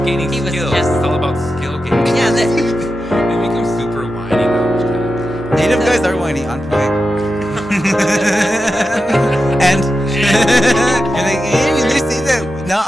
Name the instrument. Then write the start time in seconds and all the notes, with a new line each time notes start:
grand piano
Already playing: C#2 C#3 C#4 F4 G#4 C5 F5
0.71 F1 F2 D#4 F#4 A4 C5 F5
1.91 A#1 A#2 C4 F4 G#4 A#4 F5
1.97 C#4
3.11 A#1 A#2 D4 F4 G#4 A#4 D#5
3.19 F5
4.30 A#1 A#2 C#4 D#4 F#4 A#4 D#5
5.51 D#2 D#3 C#4 D#4 G4 A#4 C#5
5.59 D#5
6.71 G#1 G#2 D#4 G#4 C5
7.91 D#4 G#4 C5
8.33 D#5 G#5
8.73 C5 F5
8.93 A#4 D#5
9.13 C#2 C#3 C#4 F4 G#4 C5 F5
10.33 C#4 E4 G#4 C5 G#5
10.40 F4
10.74 G#5 C#6
10.94 F5 A#5
11.13 D#5 G#5
11.33 C5 F5
11.52 D#2 D#3 D#4 G4 A#4 C#5 G5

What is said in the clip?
gaining He was just- It's all about skill gain. Yeah, that- they make him super whiny though, which kind of is annoying. Native So- guys uh, are whiny, on point. and you're like, yeah, they say that not